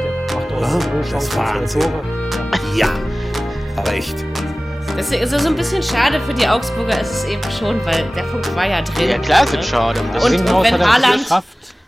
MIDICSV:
0, 0, Header, 1, 6, 480
1, 0, Start_track
1, 0, Key_signature, -3, "major"
1, 0, Tempo, 509338
1, 1907, Time_signature, 4, 2, 24, 8
1, 10314, End_track
2, 0, Start_track
2, 0, Title_t, "Tonewheel organ"
2, 0, Program_c, 0, 16
2, 0, Note_on_c, 0, 68, 66
2, 0, Note_on_c, 0, 75, 67
2, 0, Note_on_c, 0, 77, 59
2, 0, Note_on_c, 0, 84, 74
2, 937, Note_off_c, 0, 68, 0
2, 938, Note_off_c, 0, 77, 0
2, 943, Note_on_c, 0, 70, 70
2, 944, Note_on_c, 0, 80, 63
2, 1868, Note_off_c, 0, 84, 0
2, 1895, Note_off_c, 0, 80, 0
2, 1910, Note_on_c, 0, 79, 63
2, 2837, Note_off_c, 0, 75, 0
2, 2845, Note_off_c, 0, 70, 0
2, 2858, Note_off_c, 0, 79, 0
2, 2873, Note_on_c, 0, 82, 60
2, 2875, Note_on_c, 0, 72, 66
2, 2878, Note_on_c, 0, 80, 64
2, 3821, Note_off_c, 0, 72, 0
2, 3823, Note_off_c, 0, 80, 0
2, 3825, Note_on_c, 0, 79, 60
2, 3826, Note_on_c, 0, 74, 67
2, 5728, Note_off_c, 0, 74, 0
2, 5743, Note_on_c, 0, 72, 68
2, 5745, Note_on_c, 0, 88, 77
2, 7629, Note_off_c, 0, 79, 0
2, 7633, Note_off_c, 0, 82, 0
2, 7641, Note_on_c, 0, 70, 68
2, 7643, Note_on_c, 0, 79, 66
2, 7646, Note_off_c, 0, 72, 0
2, 7647, Note_off_c, 0, 88, 0
2, 7649, Note_on_c, 0, 75, 67
2, 7649, Note_on_c, 0, 87, 81
2, 9556, Note_off_c, 0, 79, 0
2, 9578, Note_on_c, 0, 77, 58
2, 10314, Note_off_c, 0, 70, 0
2, 10314, Note_off_c, 0, 75, 0
2, 10314, Note_off_c, 0, 77, 0
2, 10314, Note_off_c, 0, 87, 0
2, 10314, End_track
3, 0, Start_track
3, 0, Title_t, "Saxophone section"
3, 0, Program_c, 1, 65
3, 0, Note_on_c, 1, 63, 85
3, 0, Note_on_c, 1, 68, 89
3, 0, Note_on_c, 1, 72, 116
3, 431, Note_off_c, 1, 72, 0
3, 455, Note_on_c, 1, 72, 112
3, 739, Note_off_c, 1, 72, 0
3, 750, Note_on_c, 1, 70, 98
3, 909, Note_off_c, 1, 68, 0
3, 910, Note_off_c, 1, 63, 0
3, 935, Note_on_c, 1, 68, 97
3, 939, Note_off_c, 1, 70, 0
3, 939, Note_on_c, 1, 63, 69
3, 947, Note_on_c, 1, 60, 70
3, 1412, Note_off_c, 1, 68, 0
3, 1417, Note_off_c, 1, 60, 0
3, 1422, Note_off_c, 1, 63, 0
3, 1424, Note_on_c, 1, 68, 90
3, 1429, Note_on_c, 1, 60, 67
3, 1433, Note_on_c, 1, 63, 65
3, 1788, Note_off_c, 1, 68, 0
3, 1874, Note_off_c, 1, 60, 0
3, 1876, Note_off_c, 1, 63, 0
3, 1906, Note_on_c, 1, 67, 75
3, 1913, Note_on_c, 1, 63, 76
3, 1913, Note_on_c, 1, 70, 111
3, 2652, Note_off_c, 1, 70, 0
3, 2677, Note_off_c, 1, 67, 0
3, 2688, Note_on_c, 1, 67, 83
3, 2832, Note_off_c, 1, 63, 0
3, 2855, Note_off_c, 1, 67, 0
3, 2860, Note_on_c, 1, 63, 59
3, 2861, Note_on_c, 1, 60, 59
3, 2872, Note_on_c, 1, 68, 82
3, 3649, Note_off_c, 1, 68, 0
3, 3786, Note_off_c, 1, 60, 0
3, 3786, Note_off_c, 1, 63, 0
3, 3828, Note_on_c, 1, 67, 87
3, 3831, Note_on_c, 1, 62, 62
3, 3835, Note_on_c, 1, 58, 67
3, 4274, Note_off_c, 1, 67, 0
3, 4307, Note_on_c, 1, 70, 91
3, 4585, Note_off_c, 1, 70, 0
3, 4605, Note_off_c, 1, 62, 0
3, 4617, Note_on_c, 1, 62, 75
3, 4617, Note_on_c, 1, 70, 92
3, 4620, Note_on_c, 1, 67, 66
3, 4753, Note_off_c, 1, 58, 0
3, 5058, Note_off_c, 1, 70, 0
3, 5073, Note_on_c, 1, 72, 94
3, 5244, Note_off_c, 1, 62, 0
3, 5244, Note_off_c, 1, 67, 0
3, 5254, Note_on_c, 1, 70, 89
3, 5255, Note_on_c, 1, 62, 68
3, 5255, Note_on_c, 1, 67, 70
3, 5260, Note_off_c, 1, 72, 0
3, 5599, Note_off_c, 1, 62, 0
3, 5599, Note_off_c, 1, 67, 0
3, 5622, Note_off_c, 1, 70, 0
3, 5734, Note_on_c, 1, 70, 95
3, 5742, Note_on_c, 1, 64, 72
3, 5743, Note_on_c, 1, 67, 77
3, 6187, Note_off_c, 1, 70, 0
3, 6207, Note_off_c, 1, 67, 0
3, 6214, Note_off_c, 1, 64, 0
3, 6219, Note_on_c, 1, 67, 77
3, 6225, Note_on_c, 1, 64, 80
3, 6226, Note_on_c, 1, 72, 103
3, 6685, Note_off_c, 1, 67, 0
3, 6687, Note_off_c, 1, 64, 0
3, 6689, Note_off_c, 1, 72, 0
3, 6696, Note_on_c, 1, 67, 74
3, 6699, Note_on_c, 1, 64, 74
3, 6700, Note_on_c, 1, 72, 99
3, 6982, Note_off_c, 1, 72, 0
3, 7001, Note_on_c, 1, 74, 102
3, 7161, Note_off_c, 1, 64, 0
3, 7169, Note_off_c, 1, 67, 0
3, 7172, Note_on_c, 1, 64, 74
3, 7181, Note_on_c, 1, 67, 73
3, 7185, Note_off_c, 1, 74, 0
3, 7187, Note_on_c, 1, 72, 101
3, 7577, Note_off_c, 1, 72, 0
3, 7626, Note_off_c, 1, 64, 0
3, 7630, Note_off_c, 1, 67, 0
3, 7647, Note_on_c, 1, 63, 75
3, 7651, Note_on_c, 1, 67, 72
3, 7664, Note_on_c, 1, 70, 99
3, 8101, Note_off_c, 1, 70, 0
3, 8417, Note_off_c, 1, 67, 0
3, 8429, Note_on_c, 1, 67, 90
3, 8580, Note_off_c, 1, 63, 0
3, 8605, Note_off_c, 1, 67, 0
3, 8622, Note_on_c, 1, 58, 76
3, 8622, Note_on_c, 1, 67, 98
3, 8627, Note_on_c, 1, 63, 68
3, 9071, Note_off_c, 1, 67, 0
3, 9082, Note_off_c, 1, 63, 0
3, 9086, Note_on_c, 1, 68, 92
3, 9091, Note_on_c, 1, 60, 74
3, 9093, Note_on_c, 1, 63, 70
3, 9458, Note_off_c, 1, 68, 0
3, 9545, Note_off_c, 1, 60, 0
3, 9546, Note_off_c, 1, 63, 0
3, 9547, Note_off_c, 1, 58, 0
3, 9554, Note_on_c, 1, 65, 80
3, 9558, Note_on_c, 1, 70, 110
3, 9565, Note_on_c, 1, 63, 88
3, 10018, Note_off_c, 1, 70, 0
3, 10058, Note_on_c, 1, 67, 99
3, 10314, Note_off_c, 1, 63, 0
3, 10314, Note_off_c, 1, 65, 0
3, 10314, Note_off_c, 1, 67, 0
3, 10314, End_track
4, 0, Start_track
4, 0, Title_t, "Upright piano"
4, 0, Program_c, 2, 0
4, 283, Note_on_c, 2, 63, 75
4, 286, Note_on_c, 2, 60, 79
4, 289, Note_on_c, 2, 65, 70
4, 289, Note_on_c, 2, 68, 74
4, 290, Note_on_c, 2, 72, 92
4, 398, Note_off_c, 2, 63, 0
4, 399, Note_off_c, 2, 60, 0
4, 401, Note_off_c, 2, 65, 0
4, 401, Note_off_c, 2, 68, 0
4, 402, Note_off_c, 2, 72, 0
4, 758, Note_on_c, 2, 63, 72
4, 759, Note_on_c, 2, 60, 80
4, 760, Note_on_c, 2, 65, 69
4, 762, Note_on_c, 2, 68, 66
4, 765, Note_on_c, 2, 75, 87
4, 819, Note_off_c, 2, 60, 0
4, 819, Note_off_c, 2, 63, 0
4, 820, Note_off_c, 2, 65, 0
4, 821, Note_off_c, 2, 68, 0
4, 822, Note_off_c, 2, 75, 0
4, 850, Note_on_c, 2, 60, 64
4, 850, Note_on_c, 2, 68, 58
4, 851, Note_on_c, 2, 63, 62
4, 852, Note_on_c, 2, 65, 59
4, 853, Note_on_c, 2, 74, 75
4, 944, Note_off_c, 2, 60, 0
4, 944, Note_off_c, 2, 63, 0
4, 944, Note_off_c, 2, 68, 0
4, 945, Note_off_c, 2, 65, 0
4, 945, Note_off_c, 2, 74, 0
4, 947, Note_on_c, 2, 46, 68
4, 1245, Note_on_c, 2, 63, 69
4, 1246, Note_on_c, 2, 60, 77
4, 1246, Note_on_c, 2, 65, 69
4, 1247, Note_on_c, 2, 68, 68
4, 1248, Note_on_c, 2, 70, 86
4, 1359, Note_off_c, 2, 60, 0
4, 1359, Note_off_c, 2, 63, 0
4, 1359, Note_off_c, 2, 65, 0
4, 1360, Note_off_c, 2, 68, 0
4, 1360, Note_off_c, 2, 70, 0
4, 1688, Note_off_c, 2, 46, 0
4, 1723, Note_on_c, 2, 60, 74
4, 1723, Note_on_c, 2, 63, 68
4, 1726, Note_on_c, 2, 65, 66
4, 1727, Note_on_c, 2, 68, 69
4, 1727, Note_on_c, 2, 70, 83
4, 1838, Note_off_c, 2, 60, 0
4, 1838, Note_off_c, 2, 63, 0
4, 1839, Note_off_c, 2, 65, 0
4, 1840, Note_off_c, 2, 68, 0
4, 1840, Note_off_c, 2, 70, 0
4, 1901, Note_on_c, 2, 46, 68
4, 2192, Note_on_c, 2, 55, 74
4, 2195, Note_on_c, 2, 63, 70
4, 2196, Note_on_c, 2, 58, 72
4, 2199, Note_on_c, 2, 67, 68
4, 2204, Note_on_c, 2, 70, 87
4, 2312, Note_off_c, 2, 55, 0
4, 2313, Note_off_c, 2, 63, 0
4, 2314, Note_off_c, 2, 58, 0
4, 2316, Note_off_c, 2, 67, 0
4, 2318, Note_off_c, 2, 70, 0
4, 2645, Note_off_c, 2, 46, 0
4, 2676, Note_on_c, 2, 63, 68
4, 2677, Note_on_c, 2, 55, 73
4, 2678, Note_on_c, 2, 58, 66
4, 2682, Note_on_c, 2, 67, 69
4, 2685, Note_on_c, 2, 72, 79
4, 2737, Note_off_c, 2, 63, 0
4, 2738, Note_off_c, 2, 55, 0
4, 2739, Note_off_c, 2, 58, 0
4, 2741, Note_off_c, 2, 67, 0
4, 2742, Note_off_c, 2, 72, 0
4, 2765, Note_on_c, 2, 58, 60
4, 2767, Note_on_c, 2, 63, 59
4, 2767, Note_on_c, 2, 67, 61
4, 2768, Note_on_c, 2, 55, 67
4, 2770, Note_on_c, 2, 72, 69
4, 2855, Note_on_c, 2, 46, 61
4, 2861, Note_off_c, 2, 58, 0
4, 2862, Note_off_c, 2, 55, 0
4, 2862, Note_off_c, 2, 63, 0
4, 2862, Note_off_c, 2, 67, 0
4, 2864, Note_off_c, 2, 72, 0
4, 3160, Note_on_c, 2, 58, 71
4, 3163, Note_on_c, 2, 60, 66
4, 3166, Note_on_c, 2, 68, 85
4, 3167, Note_on_c, 2, 63, 66
4, 3169, Note_on_c, 2, 65, 66
4, 3276, Note_off_c, 2, 58, 0
4, 3278, Note_off_c, 2, 60, 0
4, 3279, Note_off_c, 2, 63, 0
4, 3279, Note_off_c, 2, 68, 0
4, 3280, Note_off_c, 2, 65, 0
4, 3602, Note_off_c, 2, 46, 0
4, 3632, Note_on_c, 2, 58, 83
4, 3637, Note_on_c, 2, 65, 73
4, 3638, Note_on_c, 2, 63, 81
4, 3640, Note_on_c, 2, 60, 78
4, 3644, Note_on_c, 2, 70, 92
4, 3752, Note_off_c, 2, 58, 0
4, 3755, Note_off_c, 2, 63, 0
4, 3755, Note_off_c, 2, 65, 0
4, 3756, Note_off_c, 2, 60, 0
4, 3758, Note_off_c, 2, 70, 0
4, 3821, Note_on_c, 2, 51, 63
4, 4123, Note_on_c, 2, 58, 72
4, 4124, Note_on_c, 2, 62, 71
4, 4126, Note_on_c, 2, 55, 79
4, 4127, Note_on_c, 2, 63, 71
4, 4129, Note_on_c, 2, 67, 88
4, 4238, Note_off_c, 2, 58, 0
4, 4238, Note_off_c, 2, 62, 0
4, 4239, Note_off_c, 2, 55, 0
4, 4239, Note_off_c, 2, 63, 0
4, 4240, Note_off_c, 2, 67, 0
4, 4566, Note_off_c, 2, 51, 0
4, 4597, Note_on_c, 2, 55, 77
4, 4598, Note_on_c, 2, 62, 71
4, 4598, Note_on_c, 2, 63, 65
4, 4600, Note_on_c, 2, 58, 69
4, 4603, Note_on_c, 2, 67, 87
4, 4658, Note_off_c, 2, 55, 0
4, 4659, Note_off_c, 2, 58, 0
4, 4659, Note_off_c, 2, 62, 0
4, 4659, Note_off_c, 2, 63, 0
4, 4661, Note_off_c, 2, 67, 0
4, 4685, Note_on_c, 2, 55, 64
4, 4688, Note_on_c, 2, 58, 62
4, 4689, Note_on_c, 2, 62, 63
4, 4691, Note_on_c, 2, 67, 73
4, 4694, Note_on_c, 2, 63, 60
4, 4819, Note_off_c, 2, 55, 0
4, 4820, Note_off_c, 2, 58, 0
4, 4821, Note_off_c, 2, 62, 0
4, 4822, Note_off_c, 2, 67, 0
4, 4823, Note_off_c, 2, 63, 0
4, 5076, Note_on_c, 2, 55, 78
4, 5079, Note_on_c, 2, 58, 65
4, 5079, Note_on_c, 2, 62, 71
4, 5080, Note_on_c, 2, 63, 67
4, 5085, Note_on_c, 2, 67, 81
4, 5194, Note_off_c, 2, 55, 0
4, 5196, Note_off_c, 2, 58, 0
4, 5196, Note_off_c, 2, 62, 0
4, 5196, Note_off_c, 2, 63, 0
4, 5199, Note_off_c, 2, 67, 0
4, 5559, Note_on_c, 2, 55, 71
4, 5560, Note_on_c, 2, 58, 67
4, 5561, Note_on_c, 2, 62, 67
4, 5565, Note_on_c, 2, 63, 67
4, 5568, Note_on_c, 2, 65, 84
4, 5676, Note_off_c, 2, 55, 0
4, 5676, Note_off_c, 2, 58, 0
4, 5677, Note_off_c, 2, 62, 0
4, 5679, Note_off_c, 2, 63, 0
4, 5680, Note_off_c, 2, 65, 0
4, 5741, Note_on_c, 2, 48, 64
4, 6044, Note_on_c, 2, 55, 79
4, 6049, Note_on_c, 2, 58, 74
4, 6051, Note_on_c, 2, 60, 71
4, 6051, Note_on_c, 2, 67, 90
4, 6053, Note_on_c, 2, 64, 74
4, 6159, Note_off_c, 2, 55, 0
4, 6161, Note_off_c, 2, 58, 0
4, 6162, Note_off_c, 2, 60, 0
4, 6162, Note_off_c, 2, 67, 0
4, 6163, Note_off_c, 2, 64, 0
4, 6486, Note_off_c, 2, 48, 0
4, 6522, Note_on_c, 2, 55, 76
4, 6524, Note_on_c, 2, 58, 69
4, 6525, Note_on_c, 2, 60, 69
4, 6526, Note_on_c, 2, 70, 83
4, 6527, Note_on_c, 2, 64, 70
4, 6581, Note_off_c, 2, 55, 0
4, 6582, Note_off_c, 2, 58, 0
4, 6582, Note_off_c, 2, 60, 0
4, 6583, Note_off_c, 2, 70, 0
4, 6584, Note_off_c, 2, 64, 0
4, 6608, Note_on_c, 2, 55, 64
4, 6612, Note_on_c, 2, 58, 63
4, 6612, Note_on_c, 2, 70, 73
4, 6614, Note_on_c, 2, 60, 60
4, 6616, Note_on_c, 2, 64, 59
4, 6741, Note_off_c, 2, 55, 0
4, 6743, Note_off_c, 2, 58, 0
4, 6743, Note_off_c, 2, 70, 0
4, 6744, Note_off_c, 2, 60, 0
4, 6744, Note_off_c, 2, 64, 0
4, 7009, Note_on_c, 2, 55, 75
4, 7010, Note_on_c, 2, 58, 68
4, 7013, Note_on_c, 2, 64, 71
4, 7014, Note_on_c, 2, 60, 72
4, 7015, Note_on_c, 2, 67, 87
4, 7121, Note_off_c, 2, 55, 0
4, 7122, Note_off_c, 2, 58, 0
4, 7123, Note_off_c, 2, 64, 0
4, 7124, Note_off_c, 2, 60, 0
4, 7124, Note_off_c, 2, 67, 0
4, 7484, Note_on_c, 2, 55, 69
4, 7485, Note_on_c, 2, 58, 72
4, 7488, Note_on_c, 2, 60, 68
4, 7488, Note_on_c, 2, 64, 65
4, 7493, Note_on_c, 2, 70, 84
4, 7599, Note_off_c, 2, 55, 0
4, 7599, Note_off_c, 2, 58, 0
4, 7600, Note_off_c, 2, 60, 0
4, 7600, Note_off_c, 2, 64, 0
4, 7603, Note_off_c, 2, 70, 0
4, 7963, Note_on_c, 2, 56, 82
4, 7966, Note_on_c, 2, 58, 73
4, 7966, Note_on_c, 2, 63, 77
4, 7969, Note_on_c, 2, 65, 70
4, 7970, Note_on_c, 2, 67, 87
4, 8078, Note_off_c, 2, 56, 0
4, 8079, Note_off_c, 2, 63, 0
4, 8080, Note_off_c, 2, 58, 0
4, 8081, Note_off_c, 2, 65, 0
4, 8081, Note_off_c, 2, 67, 0
4, 8434, Note_on_c, 2, 58, 71
4, 8437, Note_on_c, 2, 56, 78
4, 8441, Note_on_c, 2, 63, 72
4, 8441, Note_on_c, 2, 65, 73
4, 8442, Note_on_c, 2, 67, 85
4, 8497, Note_off_c, 2, 58, 0
4, 8498, Note_off_c, 2, 56, 0
4, 8500, Note_off_c, 2, 63, 0
4, 8500, Note_off_c, 2, 65, 0
4, 8501, Note_off_c, 2, 67, 0
4, 8534, Note_on_c, 2, 58, 59
4, 8534, Note_on_c, 2, 63, 58
4, 8535, Note_on_c, 2, 56, 63
4, 8539, Note_on_c, 2, 65, 59
4, 8540, Note_on_c, 2, 67, 72
4, 8664, Note_off_c, 2, 56, 0
4, 8664, Note_off_c, 2, 58, 0
4, 8664, Note_off_c, 2, 63, 0
4, 8666, Note_off_c, 2, 65, 0
4, 8667, Note_off_c, 2, 67, 0
4, 8918, Note_on_c, 2, 56, 76
4, 8921, Note_on_c, 2, 58, 68
4, 8921, Note_on_c, 2, 63, 68
4, 8923, Note_on_c, 2, 65, 69
4, 8925, Note_on_c, 2, 70, 82
4, 9036, Note_off_c, 2, 56, 0
4, 9037, Note_off_c, 2, 58, 0
4, 9037, Note_off_c, 2, 63, 0
4, 9038, Note_off_c, 2, 65, 0
4, 9039, Note_off_c, 2, 70, 0
4, 9399, Note_on_c, 2, 56, 70
4, 9405, Note_on_c, 2, 58, 69
4, 9405, Note_on_c, 2, 65, 67
4, 9408, Note_on_c, 2, 63, 70
4, 9411, Note_on_c, 2, 67, 80
4, 9516, Note_off_c, 2, 56, 0
4, 9519, Note_off_c, 2, 58, 0
4, 9519, Note_off_c, 2, 65, 0
4, 9520, Note_off_c, 2, 63, 0
4, 9522, Note_off_c, 2, 67, 0
4, 9586, Note_on_c, 2, 46, 65
4, 9883, Note_on_c, 2, 56, 76
4, 9883, Note_on_c, 2, 58, 74
4, 9886, Note_on_c, 2, 63, 72
4, 9889, Note_on_c, 2, 65, 74
4, 9889, Note_on_c, 2, 68, 88
4, 9998, Note_off_c, 2, 56, 0
4, 9998, Note_off_c, 2, 58, 0
4, 9999, Note_off_c, 2, 63, 0
4, 10001, Note_off_c, 2, 65, 0
4, 10001, Note_off_c, 2, 68, 0
4, 10314, Note_off_c, 2, 46, 0
4, 10314, End_track
5, 0, Start_track
5, 0, Title_t, "Fingered electric bass"
5, 0, Program_c, 3, 33
5, 0, Note_on_c, 3, 29, 112
5, 394, Note_off_c, 3, 29, 0
5, 461, Note_on_c, 3, 32, 92
5, 943, Note_off_c, 3, 32, 0
5, 943, Note_on_c, 3, 34, 105
5, 1199, Note_off_c, 3, 34, 0
5, 1240, Note_on_c, 3, 31, 90
5, 1396, Note_off_c, 3, 31, 0
5, 1426, Note_on_c, 3, 32, 86
5, 1834, Note_off_c, 3, 32, 0
5, 1914, Note_on_c, 3, 34, 104
5, 2319, Note_off_c, 3, 34, 0
5, 2389, Note_on_c, 3, 31, 83
5, 2796, Note_off_c, 3, 31, 0
5, 2869, Note_on_c, 3, 34, 95
5, 3276, Note_off_c, 3, 34, 0
5, 3349, Note_on_c, 3, 38, 87
5, 3756, Note_off_c, 3, 38, 0
5, 3834, Note_on_c, 3, 39, 111
5, 4239, Note_off_c, 3, 39, 0
5, 4312, Note_on_c, 3, 38, 88
5, 4718, Note_off_c, 3, 38, 0
5, 4795, Note_on_c, 3, 34, 100
5, 5200, Note_off_c, 3, 34, 0
5, 5271, Note_on_c, 3, 34, 93
5, 5678, Note_off_c, 3, 34, 0
5, 5750, Note_on_c, 3, 36, 109
5, 6157, Note_off_c, 3, 36, 0
5, 6233, Note_on_c, 3, 34, 95
5, 6639, Note_off_c, 3, 34, 0
5, 6711, Note_on_c, 3, 31, 100
5, 7117, Note_off_c, 3, 31, 0
5, 7187, Note_on_c, 3, 31, 99
5, 7596, Note_off_c, 3, 31, 0
5, 7663, Note_on_c, 3, 29, 102
5, 8073, Note_off_c, 3, 29, 0
5, 8145, Note_on_c, 3, 32, 84
5, 8554, Note_off_c, 3, 32, 0
5, 8625, Note_on_c, 3, 36, 96
5, 9034, Note_off_c, 3, 36, 0
5, 9106, Note_on_c, 3, 32, 96
5, 9514, Note_off_c, 3, 32, 0
5, 9580, Note_on_c, 3, 34, 118
5, 9991, Note_off_c, 3, 34, 0
5, 10066, Note_on_c, 3, 39, 88
5, 10314, Note_off_c, 3, 39, 0
5, 10314, End_track
6, 0, Start_track
6, 0, Title_t, "Drums"
6, 278, Note_on_c, 9, 39, 97
6, 372, Note_off_c, 9, 39, 0
6, 764, Note_on_c, 9, 39, 86
6, 859, Note_off_c, 9, 39, 0
6, 1239, Note_on_c, 9, 39, 103
6, 1333, Note_off_c, 9, 39, 0
6, 1710, Note_on_c, 9, 39, 104
6, 1804, Note_off_c, 9, 39, 0
6, 2192, Note_on_c, 9, 39, 103
6, 2286, Note_off_c, 9, 39, 0
6, 2678, Note_on_c, 9, 39, 91
6, 2773, Note_off_c, 9, 39, 0
6, 3158, Note_on_c, 9, 39, 100
6, 3252, Note_off_c, 9, 39, 0
6, 3641, Note_on_c, 9, 39, 100
6, 3735, Note_off_c, 9, 39, 0
6, 4111, Note_on_c, 9, 39, 105
6, 4205, Note_off_c, 9, 39, 0
6, 4608, Note_on_c, 9, 39, 83
6, 4702, Note_off_c, 9, 39, 0
6, 5082, Note_on_c, 9, 39, 105
6, 5176, Note_off_c, 9, 39, 0
6, 5557, Note_on_c, 9, 39, 105
6, 5652, Note_off_c, 9, 39, 0
6, 6035, Note_on_c, 9, 39, 97
6, 6129, Note_off_c, 9, 39, 0
6, 6526, Note_on_c, 9, 39, 92
6, 6621, Note_off_c, 9, 39, 0
6, 7007, Note_on_c, 9, 39, 104
6, 7101, Note_off_c, 9, 39, 0
6, 7478, Note_on_c, 9, 39, 104
6, 7572, Note_off_c, 9, 39, 0
6, 7958, Note_on_c, 9, 39, 103
6, 8052, Note_off_c, 9, 39, 0
6, 8447, Note_on_c, 9, 39, 93
6, 8541, Note_off_c, 9, 39, 0
6, 8928, Note_on_c, 9, 39, 106
6, 9022, Note_off_c, 9, 39, 0
6, 9389, Note_on_c, 9, 39, 97
6, 9483, Note_off_c, 9, 39, 0
6, 9873, Note_on_c, 9, 39, 105
6, 9967, Note_off_c, 9, 39, 0
6, 10314, End_track
0, 0, End_of_file